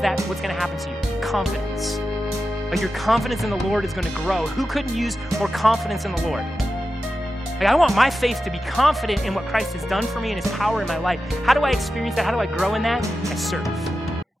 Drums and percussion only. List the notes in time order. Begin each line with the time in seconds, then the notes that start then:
0.18 snare, closed hi-hat
0.60 closed hi-hat
1.03 kick, closed hi-hat
1.46 kick, closed hi-hat
1.89 closed hi-hat
2.32 snare, closed hi-hat
2.75 snare
3.17 high tom
3.39 mid tom
3.60 mid tom
4.03 kick, crash
4.46 closed hi-hat
4.88 closed hi-hat
5.31 snare, closed hi-hat
5.74 closed hi-hat
6.17 kick, closed hi-hat
6.60 kick, closed hi-hat
7.03 closed hi-hat
7.46 closed hi-hat
7.88 snare, closed hi-hat
8.31 closed hi-hat
8.75 closed hi-hat
9.17 kick, closed hi-hat
9.60 closed hi-hat
10.02 closed hi-hat
10.44 snare, closed hi-hat
10.87 closed hi-hat
11.30 kick, closed hi-hat
11.73 kick, closed hi-hat
12.16 closed hi-hat
12.58 closed hi-hat
13.02 snare
13.24 snare
13.65 mid tom
13.86 mid tom
14.08 floor tom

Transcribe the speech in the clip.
that? What's going to happen to you? Confidence. Like your confidence in the Lord is going to grow. Who couldn't use more confidence in the Lord? Like, I want my faith to be confident in what Christ has done for me and his power in my life. How do I experience that? How do I grow in that? I serve.